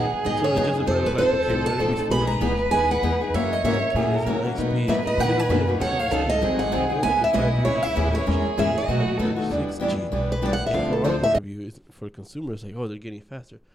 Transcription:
Already playing: upright bass A#2, violin G#4, steel-string acoustic guitar F#5
0.13 muted upright bass stroke
0.24 upright bass G#2, steel-string acoustic guitar D#3 F#3 B3 D#4 G#4 D#5
0.44 steel-string acoustic guitar C#5
0.56 upright bass F#2, steel-string acoustic guitar D#3 F#3 B3 D#4 G#4
0.74 steel-string acoustic guitar B3 D#4 G#4
0.87 upright bass F2, steel-string acoustic guitar F3 C4 D#4 A4 C5, violin A4
1.06 steel-string acoustic guitar B4
1.18 upright bass D#2, steel-string acoustic guitar F3 C4 D#4 A4 C5
1.49 upright bass C2, steel-string acoustic guitar F3 C4 D#4 A4
1.66 steel-string acoustic guitar A5
1.79 upright bass A1, steel-string acoustic guitar F3 C4 D#4 A4
1.97 steel-string acoustic guitar C4 D#4 A4
2.10 upright bass B1, steel-string acoustic guitar E3 G#3 B3 D#4 G#4 B5, violin B4
2.27 steel-string acoustic guitar A#5
2.41 upright bass C#2, steel-string acoustic guitar E3 G#3 B3 D#4 G#4
2.71 upright bass D#2, steel-string acoustic guitar E3 G#3 B3 D#4 G#4 G#5
2.91 steel-string acoustic guitar F#5
3.03 upright bass E2, steel-string acoustic guitar E3 G#3 B3 D#4 G#4
3.21 steel-string acoustic guitar B3 D#4 G#4
3.34 upright bass F#2, steel-string acoustic guitar C#3 E3 F#3 A#3 C#4 E4 F#4 A#4 E5, violin C#5
3.53 steel-string acoustic guitar D#5
3.64 upright bass G#2, steel-string acoustic guitar C#3 E3 F#3 A#3 C#4 E4 F#4 A#4 E5
3.94 upright bass A#2, steel-string acoustic guitar C#3 E3 F#3 A#3 C#4 E4 F#4 A#4, violin G#4
4.16 violin A#4
4.26 upright bass C#3, steel-string acoustic guitar C#3 E3 F#3 A#3 C#4 E4 F#4 A#4
4.44 steel-string acoustic guitar A#3 C#4 F#4
4.57 steel-string acoustic guitar B2 D#3 F#3 A#3 B3 D#4 F#4 A#4, upright bass B2, violin B4
4.88 upright bass G#2, steel-string acoustic guitar B2 D#3 F#3 A#3 B3 D#4 F#4 A#4 E5
5.06 steel-string acoustic guitar D#5, muted upright bass stroke
5.17 upright bass A#2, steel-string acoustic guitar B2 D#3 F#3 A#3 B3 D#4 F#4 A#4 F#5
5.39 steel-string acoustic guitar G#5
5.49 upright bass F#2, steel-string acoustic guitar B2 D#3 F#3 A#3 B3 D#4 F#4 A#4
5.67 steel-string acoustic guitar A#3 D#4 F#4
5.80 upright bass D#2, steel-string acoustic guitar D#3 F#3 C#4 D#4 A4 F#5, violin C#5
5.99 steel-string acoustic guitar F5
6.11 upright bass C#2, steel-string acoustic guitar D#3 F#3 C#4 D#4 A4, violin A4
6.30 steel-string acoustic guitar D#5
6.41 upright bass G#1, steel-string acoustic guitar D#3 F#3 C4 D#4 G#4, violin G#4
6.59 steel-string acoustic guitar F#5
6.72 upright bass C2, steel-string acoustic guitar D#3 F#3 C4 D#4 G#4
6.90 steel-string acoustic guitar C4 D#4 G#4
7.03 upright bass C#2, steel-string acoustic guitar C#3 E3 G#3 B3 C#4 E4 G#4 G#5, violin E4
7.24 steel-string acoustic guitar E5
7.33 upright bass B1, steel-string acoustic guitar C#3 E3 G#3 B3 C#4 E4 G#4 D#5
7.65 upright bass C#2, steel-string acoustic guitar C#3 E3 G#3 B3 C#4 E4 G#4 C#5
7.83 steel-string acoustic guitar E5
7.95 upright bass D#2, steel-string acoustic guitar C#3 E3 G#3 B3 C#4 E4 G#4
8.13 steel-string acoustic guitar B3 C#4 G#4 C#5
8.26 upright bass E2, steel-string acoustic guitar E3 G#3 C#4 G#4 A#4, violin G#4
8.58 upright bass G#2, steel-string acoustic guitar E3 G#3 C#4 G#4 A#4 E5
8.78 steel-string acoustic guitar D#5
8.88 upright bass B2, steel-string acoustic guitar B2 F#3 A3 D#4 F#4 B4, violin F#4
9.06 muted upright bass stroke
9.17 steel-string acoustic guitar B2 F#3 A3 D#4 F#4 B4, upright bass D#3, violin A4
9.36 steel-string acoustic guitar A3 D#4 F#4
9.50 upright bass E2, steel-string acoustic guitar E3 G3 B3 D4 E4 G4 B4
9.80 steel-string acoustic guitar E3 G3 B3 D4 E4 G4 B4
10.12 upright bass B1, steel-string acoustic guitar E3 G3 B3 D4 E4 G4 B4
10.32 steel-string acoustic guitar B4
10.42 steel-string acoustic guitar E3 G3 B3 D4 E4 G4 B4 D5
10.53 steel-string acoustic guitar F#5
10.66 steel-string acoustic guitar E5
10.73 upright bass D2, steel-string acoustic guitar D3 F3 C4 D4 A4 F5
10.93 steel-string acoustic guitar A4
11.04 steel-string acoustic guitar D3 F3 C4 D4 A4 C5
11.23 steel-string acoustic guitar E5
11.35 upright bass G1, steel-string acoustic guitar F3 B3 D#4 D#5

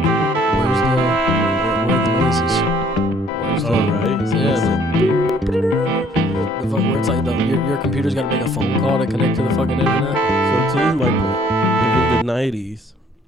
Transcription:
0.04 fingered electric bass A2, clean electric guitar E3 A3 C4 G4, tenor saxophone C4
0.08 trombone G4
0.21 clean electric guitar D3, transistor combo organ C4 E4 G4 B4, muted clean electric guitar stroke
0.35 tenor saxophone E4, trombone A4, muted fingered electric bass stroke
0.53 fingered electric bass G2
0.65 tenor saxophone C4, trombone G4, muted clean electric guitar stroke
0.82 clean electric guitar C3, transistor combo organ C4 E4 G4 B4
0.96 clean electric guitar E3 A3 C4 G4, tenor saxophone C4, trombone E4
1.13 muted clean electric guitar stroke, muted fingered electric bass stroke
1.26 fingered electric bass G2, clean electric guitar E3 A3 C4 G4
1.43 transistor combo organ C4 E4 G4 B4, muted clean electric guitar stroke
1.58 muted clean electric guitar stroke
1.75 fingered electric bass A2
1.88 clean electric guitar E3 F#3 A3 C4 G4, tenor saxophone C4, trombone E4
2.05 fingered electric bass A2, transistor combo organ C4 E4 G4 B4, muted clean electric guitar stroke
2.19 fingered electric bass E2, clean electric guitar E3, tenor saxophone C4, trombone G4, muted clean electric guitar stroke
2.36 clean electric guitar A3 C4 G4
2.50 fingered electric bass A2, clean electric guitar E3 A3 C4 G4
2.66 clean electric guitar E3, transistor combo organ C4 E4 G4 B4, muted clean electric guitar stroke
2.81 muted clean electric guitar stroke, muted fingered electric bass stroke
2.96 fingered electric bass G2, clean electric guitar G3
3.12 muted clean electric guitar stroke
3.28 transistor combo organ C4 E4 G4 B4
3.42 clean electric guitar E3 A3 C4 G4
3.57 clean electric guitar D3, muted clean electric guitar stroke, muted fingered electric bass stroke
3.73 fingered electric bass G2, clean electric guitar E3 A3 C4 G4
3.88 clean electric guitar E3, transistor combo organ C4 E4 G4 B4, muted clean electric guitar stroke
4.02 clean electric guitar G3, transistor combo organ E5, muted clean electric guitar stroke
4.19 fingered electric bass A2, transistor combo organ F#5
4.32 clean electric guitar E3 A3 C4 G4, transistor combo organ G5
4.47 fingered electric bass A2, transistor combo organ C4 E4 G4 B4, muted clean electric guitar stroke
4.63 fingered electric bass E2, clean electric guitar G3, muted clean electric guitar stroke
4.80 clean electric guitar A3 C4 G4
4.94 fingered electric bass A2, clean electric guitar E3 A3 C4 G4
5.09 clean electric guitar D3, transistor combo organ C4 E4 G4 B4
5.25 muted clean electric guitar stroke, muted fingered electric bass stroke
5.42 fingered electric bass G2
5.56 muted clean electric guitar stroke
5.72 clean electric guitar C3, transistor combo organ C4 E4 G4 B4
5.85 clean electric guitar E3 A3 C4 G4
6.03 muted fingered electric bass stroke
6.16 fingered electric bass G2, clean electric guitar E3 A3 C4 G4
6.33 transistor combo organ C4 E4 G4 B4, muted clean electric guitar stroke
6.47 muted clean electric guitar stroke
6.63 fingered electric bass A2
6.77 clean electric guitar E3 F#3 A3 C4 G4
6.94 fingered electric bass A2, transistor combo organ C4 E4 G4 B4
7.07 fingered electric bass E2, clean electric guitar E3, muted clean electric guitar stroke
7.25 clean electric guitar A3 C4 G4
7.38 fingered electric bass A2, clean electric guitar E3 A3 C4 G4
7.54 clean electric guitar E3, transistor combo organ C4 E4 G4 B4, muted clean electric guitar stroke
7.68 muted fingered electric bass stroke, muted clean electric guitar stroke
7.84 fingered electric bass G2, clean electric guitar G3
8.00 muted clean electric guitar stroke
8.17 transistor combo organ C4 E4 G4 A4
8.30 clean electric guitar E3 A3 C4 G4
8.46 clean electric guitar D3, muted fingered electric bass stroke, muted clean electric guitar stroke
8.60 fingered electric bass G2, clean electric guitar E3 A3 C4 G4
8.75 clean electric guitar E3, transistor combo organ C4 E4 G4 B4, muted clean electric guitar stroke
8.89 clean electric guitar G3, muted clean electric guitar stroke
9.08 fingered electric bass A2
9.20 clean electric guitar E3 A3 C4 G4
9.37 fingered electric bass A2, transistor combo organ C4 E4 G4 B4, muted clean electric guitar stroke
9.50 fingered electric bass E2, clean electric guitar G3, muted clean electric guitar stroke
9.69 clean electric guitar A3 C4 G4
9.81 fingered electric bass A2, clean electric guitar E3 A3 C4 G4
9.86 tenor saxophone C4, trombone G4
9.99 clean electric guitar D3, transistor combo organ C4 E4 G4 C5, muted clean electric guitar stroke
10.13 tenor saxophone E4, trombone A4, muted fingered electric bass stroke, muted clean electric guitar stroke
10.29 fingered electric bass G2
10.43 muted clean electric guitar stroke
10.58 clean electric guitar C3, transistor combo organ C4 E4 G4 B4
10.73 clean electric guitar E3 A3 C4 G4, trombone G4
10.78 tenor saxophone D4
10.89 muted clean electric guitar stroke, muted fingered electric bass stroke
11.02 fingered electric bass G2, clean electric guitar E3 A3 C4 G4
11.06 tenor saxophone E4, trombone A4
11.20 transistor combo organ C4 E4 G4 B4, muted clean electric guitar stroke
11.34 muted clean electric guitar stroke
11.50 fingered electric bass A2
11.63 clean electric guitar E3 F#3 A3 C4 G4
11.80 fingered electric bass A2, transistor combo organ C4 E4 G4 B4, muted clean electric guitar stroke
11.94 fingered electric bass E2, clean electric guitar E3
12.10 clean electric guitar A3 C4 G4

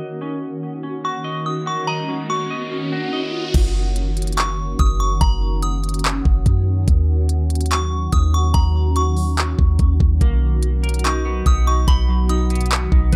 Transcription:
Already playing: ambient pad D#3 A#3 C#4 F#4, clean electric guitar A#3 F#4 D#5
0.21 ambient pad C#4, clean electric guitar C#4, riser
0.83 clean electric guitar C#4
1.04 clean electric guitar F#4, synth bell C#6
1.24 clean electric guitar D#5
1.46 synth bell D#6
1.66 clean electric guitar F#4, synth bell C#6
1.87 clean electric guitar D#5, synth bell A#5
2.08 clean electric guitar C#4
2.29 clean electric guitar F#4, synth bell C#6
2.50 clean electric guitar D#5
2.71 clean electric guitar C#4
2.92 clean electric guitar F#4
3.13 clean electric guitar D#5
3.54 808-style bass F#1, ambient pad D#3 A#3 C#4 F#4, kick, closed hi-hat, crash
3.96 closed hi-hat
4.17 closed hi-hat
4.22 closed hi-hat
4.27 closed hi-hat
4.33 closed hi-hat
4.37 synth bell C#6, clap, closed hi-hat
4.79 808-style bass F#1, synth bell D#6, kick, closed hi-hat
5.00 synth bell C#6
5.21 808-style bass F#1, synth bell A#5, kick, closed hi-hat
5.62 synth bell D#6, closed hi-hat
5.84 closed hi-hat
5.89 closed hi-hat
5.94 closed hi-hat
5.99 closed hi-hat
6.04 clap, closed hi-hat
6.25 808-style bass F#1, kick
6.46 808-style bass F#2, kick, closed hi-hat
6.88 808-style bass D#2, ambient pad F#3, kick, closed hi-hat
7.29 closed hi-hat
7.50 closed hi-hat
7.55 closed hi-hat
7.61 closed hi-hat
7.66 closed hi-hat
7.71 synth bell C#6, clap, closed hi-hat
8.12 808-style bass D#2, synth bell D#6, kick, closed hi-hat
8.34 synth bell C#6
8.54 808-style bass D#2, synth bell A#5, kick, closed hi-hat
8.96 synth bell C#6, closed hi-hat
9.17 open hi-hat
9.38 clap, closed hi-hat
9.59 808-style bass D#2, kick
9.79 808-style bass D#2, kick, closed hi-hat
10.00 808-style bass D#2, kick
10.21 808-style bass B1, ambient pad B2 D#3 F#4, clean electric guitar A#3, kick, closed hi-hat
10.63 closed hi-hat
10.83 clean electric guitar A#4, closed hi-hat
10.89 closed hi-hat
10.94 closed hi-hat
10.99 closed hi-hat
11.04 clean electric guitar D#4, synth bell C#6, clap, closed hi-hat
11.25 clean electric guitar B3
11.46 808-style bass B1, synth bell D#6, kick, closed hi-hat
11.67 clean electric guitar D#4, synth bell C#6
11.88 808-style bass B1, synth bell B5, clean electric guitar B5, kick, closed hi-hat
12.09 clean electric guitar F#3
12.29 clean electric guitar D#4, synth bell D#6, closed hi-hat
12.50 clean electric guitar B3, closed hi-hat
12.55 closed hi-hat
12.61 closed hi-hat
12.66 closed hi-hat
12.71 clap, closed hi-hat
12.92 808-style bass B1, clean electric guitar D#4, kick
13.12 808-style bass B2, clean electric guitar B4, kick, closed hi-hat

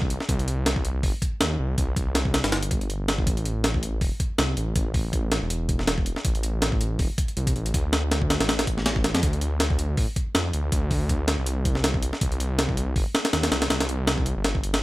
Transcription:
Already playing: detuned saw bass C2
0.02 kick
0.10 closed hi-hat
0.20 snare
0.29 detuned saw bass C2, kick, closed hi-hat
0.39 closed hi-hat
0.48 closed hi-hat
0.66 snare, closed hi-hat
0.76 kick
0.85 closed hi-hat
1.03 detuned saw bass G1, kick, open hi-hat
1.22 kick, closed hi-hat
1.40 detuned saw bass D#2, snare, closed hi-hat
1.59 detuned saw bass C2
1.78 detuned saw bass C2, kick, closed hi-hat
1.96 kick, closed hi-hat
2.15 snare, closed hi-hat
2.25 kick
2.34 snare, closed hi-hat
2.44 detuned saw bass G1, snare, closed hi-hat
2.52 snare, closed hi-hat
2.63 closed hi-hat
2.71 kick, closed hi-hat
2.81 closed hi-hat
2.90 closed hi-hat
3.08 detuned saw bass G1, snare, closed hi-hat
3.18 detuned saw bass G1, kick
3.27 detuned saw bass A1, kick, closed hi-hat
3.37 closed hi-hat
3.45 closed hi-hat
3.64 snare, closed hi-hat
3.74 kick
3.83 closed hi-hat
4.01 detuned saw bass E1, kick, open hi-hat
4.20 kick, closed hi-hat
4.38 detuned saw bass C2, snare, closed hi-hat
4.57 detuned saw bass A1, closed hi-hat
4.76 detuned saw bass A1, kick, closed hi-hat
4.94 kick, open hi-hat
5.13 kick, closed hi-hat
5.32 snare, closed hi-hat
5.42 detuned saw bass E1
5.50 closed hi-hat
5.69 kick, closed hi-hat
5.79 snare
5.87 snare, closed hi-hat
5.98 kick
6.06 closed hi-hat
6.16 snare
6.25 detuned saw bass A1, kick, closed hi-hat
6.35 closed hi-hat
6.43 closed hi-hat
6.62 snare, closed hi-hat
6.72 kick
6.81 closed hi-hat
6.99 detuned saw bass E1, kick, open hi-hat
7.18 kick, closed hi-hat
7.28 closed hi-hat
7.37 detuned saw bass C2, closed hi-hat
7.47 kick, closed hi-hat
7.55 detuned saw bass A1, closed hi-hat
7.66 closed hi-hat
7.74 detuned saw bass D2, kick, closed hi-hat
7.93 snare, closed hi-hat
8.11 snare, closed hi-hat
8.22 kick
8.30 snare, closed hi-hat
8.40 detuned saw bass A1, snare, closed hi-hat
8.49 snare, closed hi-hat
8.59 snare, closed hi-hat
8.67 kick, closed hi-hat
8.78 snare
8.86 snare, closed hi-hat
8.96 kick
9.04 detuned saw bass A1, snare, closed hi-hat
9.14 detuned saw bass F2, snare, closed hi-hat
9.23 detuned saw bass D2, kick, closed hi-hat
9.33 closed hi-hat
9.41 closed hi-hat
9.60 snare, closed hi-hat
9.70 kick
9.79 closed hi-hat
9.97 detuned saw bass A1, kick, open hi-hat
10.16 kick, closed hi-hat
10.35 detuned saw bass F2, snare, closed hi-hat
10.53 detuned saw bass D2, closed hi-hat
10.72 detuned saw bass D2, kick, closed hi-hat
10.91 kick, open hi-hat
11.09 kick, closed hi-hat
11.28 snare, closed hi-hat
11.38 detuned saw bass C2
11.46 closed hi-hat
11.65 kick, closed hi-hat
11.75 snare
11.84 snare, closed hi-hat
11.94 kick
12.03 closed hi-hat
12.13 snare
12.21 detuned saw bass C2, kick, closed hi-hat
12.32 closed hi-hat
12.40 closed hi-hat
12.59 snare, closed hi-hat
12.69 kick
12.77 closed hi-hat
12.96 detuned saw bass G1, kick, open hi-hat
13.15 snare, closed hi-hat
13.25 snare, closed hi-hat
13.33 detuned saw bass D#2, snare, closed hi-hat
13.43 snare, closed hi-hat
13.52 detuned saw bass C2, snare, closed hi-hat
13.62 snare, closed hi-hat
13.70 detuned saw bass C2, snare, closed hi-hat
13.80 snare, closed hi-hat
13.89 closed hi-hat
14.07 snare, closed hi-hat
14.18 kick
14.26 closed hi-hat
14.36 detuned saw bass G1
14.44 snare, closed hi-hat
14.55 kick
14.64 closed hi-hat
14.74 snare, closed hi-hat

